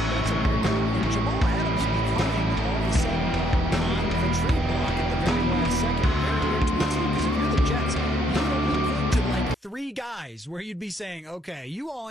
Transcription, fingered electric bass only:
0.00 0.22 A1 loud
0.25 0.60 A1 medium
0.64 0.99 A1 medium
1.03 1.38 A1 loud
1.41 1.76 A1 medium
1.80 2.15 A1 medium
2.18 2.53 A1 medium
2.56 2.95 A1 medium
2.95 3.30 E1 loud
3.33 3.69 E1 medium
3.71 4.07 E1 medium
4.09 4.45 E1 loud
4.50 4.85 E1 medium
4.87 5.23 E1 medium
5.25 5.61 E1 medium
5.65 6.00 E1 medium
6.04 6.39 D2 loud
6.42 6.77 D2 loud
6.81 7.16 D2 medium
7.19 7.54 D2 medium
7.58 7.93 D2 medium
7.96 8.31 D2 medium
8.34 8.69 D2 medium
8.72 9.07 D2 medium
9.13 9.47 B1 loud
9.50 9.54 B1 medium

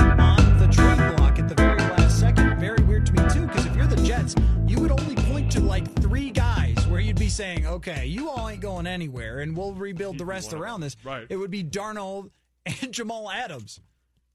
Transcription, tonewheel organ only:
0.19 0.29 E2 medium
0.19 0.29 B2 medium
0.58 0.69 E2 medium
0.58 0.69 B2 medium
0.78 0.89 G3 medium
0.78 0.89 B3 medium
0.78 0.89 E4 medium
0.98 1.09 E2 medium
0.98 1.09 B2 medium
1.38 1.49 A2 medium
1.38 1.49 E3 medium
1.58 1.69 A3 medium
1.58 1.69 C4 medium
1.58 1.69 E4 medium
1.78 1.89 A2 medium
1.78 1.89 E3 medium
2.18 2.28 A2 medium
2.18 2.28 E3 medium
2.37 2.48 A3 medium
2.37 2.48 C4 medium
2.37 2.49 E4 medium
2.57 2.68 A2 medium
2.57 2.68 E3 medium
2.97 3.08 E2 medium
2.97 3.08 B2 medium
3.17 3.28 G3 medium
3.17 3.28 B3 medium
3.17 3.28 E4 medium
3.37 3.48 E2 medium
3.37 3.48 B2 medium
3.77 3.88 E2 medium
3.77 3.88 B2 medium
3.96 4.08 G3 medium
3.96 4.08 B3 medium
3.96 4.08 E4 medium
4.17 4.28 E2 medium
4.17 4.28 B2 medium
4.57 4.68 A2 medium
4.57 4.68 E3 medium
4.77 4.88 A3 medium
4.77 4.88 C4 medium
4.77 4.88 E4 medium
4.98 5.08 A2 medium
4.98 5.08 E3 medium
5.37 5.48 A2 medium
5.37 5.48 E3 medium
5.56 5.67 A3 medium
5.56 5.67 C4 medium
5.56 5.68 E4 medium
5.76 5.88 A2 medium
5.76 5.87 E3 medium

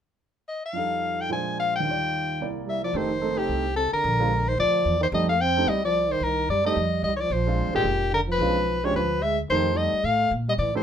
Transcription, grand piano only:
0.73 1.29 F2 soft
0.73 1.29 F3 soft
0.73 1.30 G3 soft
0.73 1.30 D#4 soft
0.78 1.31 A4 soft
1.29 1.84 A#2 soft
1.29 1.85 F3 soft
1.29 1.85 G#3 soft
1.29 1.85 D4 soft
1.29 1.85 C5 medium
1.80 2.37 D#2 soft
1.80 2.38 D#3 soft
1.85 2.40 G3 soft
1.85 2.41 F4 soft
1.91 2.41 D5 medium
2.40 2.95 C2 soft
2.40 2.95 C3 soft
2.40 2.95 A#3 soft
2.40 2.95 E4 soft
2.40 2.95 D5 medium
2.95 3.09 A3 medium
2.95 3.09 C4 medium
2.95 3.09 D#4 medium
2.95 3.09 G4 medium
3.21 3.62 A3 medium
3.21 3.62 C4 medium
3.21 3.62 D#4 medium
3.21 3.62 A4 medium
4.20 4.30 G#3 medium
4.20 4.30 C4 medium
4.20 4.30 D4 medium
4.20 4.30 F4 medium
5.13 5.27 A3 medium
5.13 5.27 C4 soft
5.13 5.28 D#4 soft
5.13 5.28 G4 medium
5.57 5.66 A3 medium
5.57 5.67 C4 medium
5.57 5.67 D#4 medium
5.57 5.67 G4 medium
6.65 6.75 A3 medium
6.65 6.75 C4 medium
6.65 6.75 D#4 medium
6.65 6.76 G4 medium
7.47 7.73 G#3 medium
7.47 7.73 C4 medium
7.47 7.73 D4 medium
7.47 7.73 F4 medium
7.74 7.84 G#3 medium
7.74 7.84 C4 medium
7.74 7.84 D4 medium
7.74 7.84 G#4 medium
8.41 8.55 G#3 medium
8.41 8.55 C#4 medium
8.41 8.55 D4 medium
8.41 8.55 F4 medium
8.84 8.93 G#3 medium
8.84 8.94 C#4 medium
8.84 8.94 D4 medium
8.84 8.94 G4 medium
9.51 9.90 A3 medium
9.51 9.90 C4 soft
9.51 9.90 D#4 soft
9.51 9.91 G4 medium
10.75 10.82 A3 medium
10.75 10.82 C4 medium
10.75 10.82 E4 medium
10.75 10.82 G4 medium

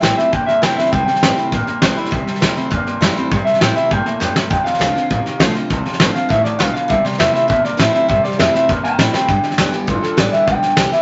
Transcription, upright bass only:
0.02 0.17 A1 medium
0.33 0.47 G1 medium
0.62 0.76 F1 loud
0.78 muted upright bass stroke soft
0.93 1.07 E1 medium
1.22 1.36 G1 loud
1.52 1.67 A1 medium
1.83 1.97 B1 medium
1.97 muted upright bass stroke medium
2.12 2.26 C2 medium
2.28 muted upright bass stroke medium
2.42 2.56 D2 medium
2.57 muted upright bass stroke medium
2.72 2.85 E2 medium
2.86 muted upright bass stroke medium
3.00 3.15 F2 loud
3.31 3.46 G2 medium
3.61 3.76 A2 medium
3.91 4.05 G2 medium
4.06 muted upright bass stroke medium
4.21 4.34 E2 medium
4.51 4.65 F2 medium
4.65 muted upright bass stroke medium
4.80 4.94 C2 medium
4.94 muted upright bass stroke medium
5.11 5.25 A1 medium
5.25 muted upright bass stroke medium
5.40 5.55 B1 medium
5.56 muted upright bass stroke medium
5.70 5.85 C2 loud
5.86 muted upright bass stroke medium
6.00 6.14 G1 loud
6.30 6.45 A1 medium
6.60 6.74 B1 loud
6.75 muted upright bass stroke medium
6.90 7.03 C2 medium
7.04 muted upright bass stroke medium
7.19 7.34 E2 loud
7.49 7.64 B2 medium
7.65 muted upright bass stroke medium
7.79 7.92 A2 loud
8.09 8.24 G2 medium
8.40 8.54 F2 loud
8.69 8.83 E2 medium
8.84 muted upright bass stroke medium
8.98 9.13 A2 loud
9.29 9.43 G2 medium
9.43 muted upright bass stroke medium
9.59 9.73 D2 loud
9.73 muted upright bass stroke medium
9.88 10.02 G1 medium
10.04 muted upright bass stroke medium
10.18 10.33 A1 loud
10.48 10.61 B1 medium
10.62 muted upright bass stroke medium
10.77 10.91 C2 medium
10.91 muted upright bass stroke medium

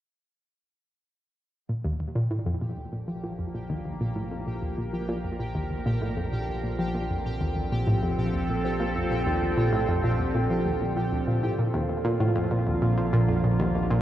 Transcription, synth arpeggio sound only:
1.69 1.73 A#2 medium
1.84 1.92 D#2 medium
2.00 2.04 D#2 medium
2.15 2.27 A#2 medium
2.30 2.42 A2 medium
2.46 2.54 F2 medium
2.61 2.69 A#2 medium
2.77 2.82 D#2 medium
2.92 3.00 A#2 medium
3.08 3.16 F3 medium
3.23 3.28 A#2 medium
3.39 3.47 F2 medium
3.54 3.59 A#2 medium
3.70 3.77 D#2 loud
3.85 3.90 D#2 medium
4.01 4.12 A#2 medium
4.16 4.28 A2 medium
4.31 4.39 F2 medium
4.47 4.55 A#2 medium
4.62 4.67 D#2 medium
4.78 4.86 A#2 medium
4.93 5.01 F3 medium
5.09 5.14 A#2 loud
5.24 5.32 F2 medium
5.40 5.44 A#2 medium
5.55 5.63 D#2 medium
5.71 5.75 D#2 medium
5.86 5.98 A#2 medium
6.02 6.13 A2 medium
6.17 6.25 F2 medium
6.33 6.40 A#2 medium
6.48 6.53 D#2 medium
6.63 6.71 A#2 medium
6.79 6.87 F3 medium
6.94 6.99 A#2 medium
7.10 7.18 F2 medium
7.25 7.30 A#2 medium
7.41 7.49 D#2 medium
7.56 7.61 D#2 medium
7.72 7.83 A#2 medium
7.87 7.99 A2 medium
8.03 8.11 F2 medium
8.18 8.26 A#2 medium
8.34 8.38 D#2 medium
8.49 8.57 A#2 medium
8.65 8.72 F3 medium
8.80 8.85 A#2 medium
8.96 9.03 F2 medium
9.11 9.16 A#2 medium
9.26 9.34 D#2 loud
9.42 9.47 D#2 medium
9.57 9.69 A#2 medium
9.73 9.85 A2 medium
9.88 9.96 F2 medium
10.04 10.12 A#2 medium
10.19 10.24 D#2 medium
10.35 10.43 A#2 medium
10.50 10.58 F3 medium
10.66 10.73 D#2 medium
10.81 10.93 A#2 medium
10.97 11.08 A#2 medium
11.12 11.20 D2 medium
11.27 11.39 A#2 medium
11.43 11.51 A2 medium
11.58 11.63 A#2 medium
11.74 11.82 D#2 loud
11.89 11.94 D#2 medium
12.05 12.16 A#2 loud
12.20 12.32 A2 medium
12.36 12.43 F2 medium
12.51 12.59 A#2 medium
12.67 12.71 D#2 medium
12.82 12.90 A#2 medium
12.97 13.05 F3 medium
13.13 13.18 A#2 loud
13.28 13.36 F2 medium
13.44 13.49 A#2 medium
13.59 13.67 D#2 loud
13.75 13.79 D#2 medium
13.90 14.01 A#2 medium

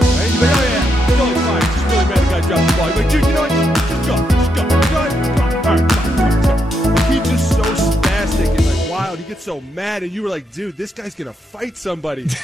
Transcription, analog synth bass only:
0.01 0.34 E2 loud
0.41 0.74 E2 loud
0.82 1.25 B1 medium
1.35 1.68 E2 medium
1.75 2.08 C#2 loud
2.16 2.48 E2 loud
2.56 2.88 E2 loud
2.96 3.39 G#1 medium
3.50 3.82 E2 medium
3.90 4.22 B1 loud
4.30 4.62 E2 loud
4.70 5.02 E2 loud
5.10 5.54 B1 medium
5.64 5.96 E2 medium
6.04 6.15 C#2 loud
6.17 6.71 A1 loud
6.84 7.17 A1 loud
7.25 7.68 E2 medium
7.78 8.02 G#1 medium
8.05 8.29 F#1 medium
8.32 8.56 E1 medium
8.58 8.83 E2 medium

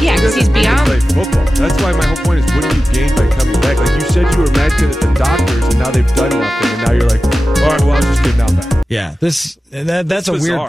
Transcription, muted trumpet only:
0.17 0.26 C#5 medium
0.31 0.37 C#5 medium
0.54 0.61 G#4 medium
0.63 0.72 F4 medium
0.77 0.83 F4 medium
2.02 2.11 F4 medium
2.16 2.22 F4 medium
2.48 2.57 F4 medium
2.62 2.68 F4 medium
3.86 3.95 C#5 medium
4.01 4.06 C#5 medium
4.24 4.31 G#4 medium
4.56 4.67 F4 medium
4.70 4.84 G#4 medium
5.25 5.42 F4 medium
6.40 6.62 F4 medium
6.63 6.72 F4 medium
6.77 6.83 F4 medium
7.56 7.65 C#5 medium
7.70 7.76 C#5 medium
7.93 8.00 G#4 medium
8.02 8.11 F4 medium
8.16 8.22 F4 medium

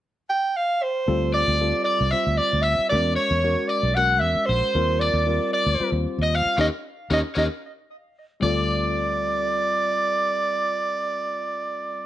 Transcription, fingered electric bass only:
1.08 1.44 D2 medium
1.48 1.72 D2 medium
2.01 2.12 C2 medium
2.14 muted fingered electric bass stroke soft
2.27 2.38 D2 medium
2.53 2.77 D2 medium
2.79 muted fingered electric bass stroke soft
2.92 3.16 E2 medium
3.31 3.55 E2 medium
3.83 4.23 B1 medium
4.23 4.35 E2 medium
4.36 muted fingered electric bass stroke soft
4.49 4.61 A#1 medium
4.75 5.11 D#2 medium
5.14 5.38 D#2 medium
5.66 5.79 D2 medium
5.80 muted fingered electric bass stroke soft
5.92 6.05 D#2 medium
6.19 6.43 D#2 medium
6.45 muted fingered electric bass stroke soft
6.58 6.68 D#2 medium
7.11 7.21 D#2 medium
7.37 7.47 D#2 medium
8.42 12.05 D2 medium

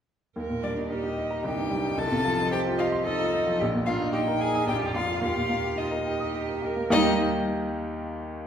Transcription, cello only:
0.36 0.87 A#4 medium
0.91 1.43 G4 medium
1.44 1.97 D#4 medium
1.98 2.53 F4 medium
2.52 3.07 G4 medium
3.05 3.59 A4 medium
3.60 3.68 G4 medium
3.87 4.16 D4 medium
4.15 4.68 D#4 medium
4.68 5.25 F4 medium
5.23 5.73 G4 medium
5.79 5.87 F4 medium
6.07 6.66 G4 medium
6.64 6.92 A#4 medium
6.92 7.23 G3 medium

